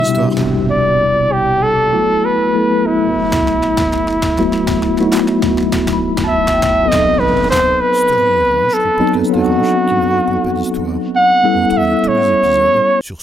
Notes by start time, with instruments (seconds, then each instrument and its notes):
Already playing: tine electric piano B2 C3 G3 D4 E4 F#4, flugelhorn E5
0.07 tine electric piano C3 G3 B3 D4 E4 G4
0.70 flugelhorn D5
1.32 flugelhorn G4
1.63 flugelhorn A4
1.92 tine electric piano F#3 A3 B3 E4 F#4
2.25 flugelhorn B4
2.54 tine electric piano F#3 A3 B3 E4 A4
2.87 flugelhorn E4
4.38 tine electric piano F#3 A3 B3 E4 F#4
4.99 tine electric piano F#3 A3 B3 D#4 F#4
5.08 tine electric piano E4
5.93 tine electric piano B5
6.24 flugelhorn E5, tine electric piano A5
6.53 tine electric piano G5
6.84 tine electric piano F#3 B3 C4 D#4 A4, flugelhorn D#5
7.19 flugelhorn B4
7.50 flugelhorn C5
7.81 flugelhorn B4
8.74 flugelhorn A4
8.99 tine electric piano F#3 B3 C4 D#4 A4
9.30 tine electric piano F#3 B3 C4 D4 A4, flugelhorn F#4
9.38 tine electric piano D#4
11.16 flugelhorn F#5
11.43 tine electric piano G3 B3 C#4 E4 A4
11.77 flugelhorn E5
12.08 flugelhorn C#5